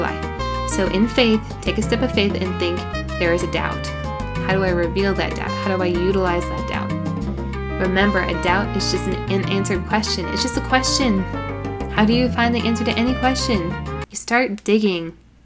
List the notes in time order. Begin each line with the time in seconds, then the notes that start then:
Already playing: D#2 G4
0.07 D#4 D#5 D#6, high conga, maracas
0.23 A#3 A#4 A#5, high conga, high timbale, low timbale, claves, maracas
0.38 A#1 G3 G4 C5 G5, high conga, maracas
0.54 high conga, high timbale, maracas
0.71 D#3 D#4 A#4 D#5, high conga
0.86 G1, high conga, high timbale, low timbale, claves, maracas
1.02 F3 F4 A4 F5, high conga, maracas
1.18 C#3 C#4 C#5, high conga, high timbale, maracas
1.34 high conga, high timbale, claves
1.50 G3 G4 G5, high conga, low timbale, maracas
1.65 C2 G4, high conga, high timbale, maracas
1.81 C3 C4 E4 C5, high conga, low conga, high timbale, claves, maracas
1.98 E3 E4 E5, high conga, low timbale
2.13 F2, high conga, maracas
2.30 F3 F4 F5, high conga, low timbale, maracas
2.45 G#4, high conga, high timbale, claves, maracas
2.62 C4 C5 C6, high conga
2.77 F3 F4 F5, high conga, high timbale, low timbale, claves, maracas
2.93 C2 D#3 D#4 D#5, high conga, maracas
3.08 D#5, high conga, high timbale, maracas
3.24 C3 C4 C5, high conga, maracas
3.40 D2, high conga, high timbale, low timbale, claves, maracas
3.56 F3 F4 D5 F5, high conga, maracas
3.72 C3 C4 C5, high conga, high timbale, maracas
3.88 high conga, high timbale, claves, maracas
4.04 G#3 G#4 C5 G#5, high conga, low timbale, maracas
4.19 G1 B4, high conga, maracas
4.35 B2 B3 B4, high conga, low conga, high timbale, claves, maracas
4.51 D3 D4 D5, high conga, low conga, high timbale
4.67 C2, high conga, low timbale, maracas
4.83 A#3 A#4 A#5, high conga, high timbale, maracas
4.99 G4, high conga, high timbale, claves, maracas
5.15 D#4 D#5 D#6, high conga, maracas
5.31 A#3 A#4 A#5, high conga, high timbale, low timbale, claves, maracas
5.46 G2 G3 G4 C5 G5, high conga, maracas
5.62 high conga, high timbale, maracas
5.79 D#3 D#4 D#5, high conga, maracas
5.94 C2 A#4, high conga, high timbale, low timbale, claves, maracas
6.10 G3 G4 C5 G5, high conga, maracas
6.26 D#3 D#4 D#5, high conga, high timbale, maracas
6.42 high timbale, claves, maracas
6.58 A#3 A#4 A#5, high conga, low timbale, maracas
6.74 G2, high conga, maracas
6.89 D#3 D#4 D#5, high conga, low conga, high timbale, claves, maracas
7.06 G3 G4 G5, high conga, low conga, high timbale, maracas
7.17 high timbale
7.21 C2, high conga, maracas
7.27 low timbale
7.38 A#3 A#4 A#5, low timbale, maracas
7.53 G4, high conga, high timbale, claves
7.69 D#4 D#5 D#6, high conga
7.85 A#3 A#4 A#5, high conga, high timbale, claves
8.00 C2 G3 G4 C5 G5, high conga
8.17 high conga, high timbale
8.33 D#3 D#4 A#4 D#5, high conga, high timbale
8.48 A#1, high conga, high timbale, low timbale, claves
8.64 F3 F4 G#4 F5, high conga
8.80 D3 D4 D5, high conga, high timbale
8.96 high conga, high timbale, claves
9.11 G#3 G#4 G#5, high conga
9.27 A#2 G4, high conga, high timbale
9.42 D3 D4 F4 D5, high conga, low conga, high timbale, claves
9.59 F3 F4 F5, high conga, low conga
9.75 D#2, high conga, high timbale
9.91 A#3 A#4 A#5, high conga, high timbale
10.06 G4, high conga, high timbale, claves
10.22 D4 A#4 D5 D6, high conga
10.38 A#3 A#4 A#5, high conga, high timbale, claves
10.53 A#1 G3 G4 G5, high conga
10.69 C5, high conga, high timbale
10.85 D3 D4 D5, high conga, high timbale
11.01 G1, high conga, high timbale, low timbale, claves
11.17 F3 F4 A#4 F5, high conga
11.33 C#3 C#4 A4 C#5, high conga, high timbale
11.49 G4, high conga, high timbale, claves
11.65 G3 G4 G5, high conga, high timbale
11.80 C2, high conga, high timbale
11.96 C3 C4 C5, high conga, low conga, low timbale, claves
12.12 E3 E4 E5, high conga, low conga, low timbale
12.28 F2, high conga
12.44 F3 F4 F5, high conga, low timbale
12.59 G#4, high conga, high timbale, claves, maracas
12.75 C4 C5 C6, high conga
12.91 F3 F4 F5, high conga, high timbale, claves, maracas
13.07 C2 D#3 D#4 D5 F5, high conga, maracas
13.23 high conga, high timbale, maracas
13.39 C3 C4 C5, high conga, high timbale, maracas
13.54 D2, high conga, high timbale, claves, maracas
13.70 F3 F4 A#4 F5, high conga, maracas
13.86 C3 C4 G#4 C5, high conga, high timbale, maracas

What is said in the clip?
life. So in faith, take a step of faith and think there is a doubt. How do I reveal that doubt? How do I utilize that doubt? Remember, a doubt is just an unanswered question. It's just a question. How do you find the answer to any question? You start digging.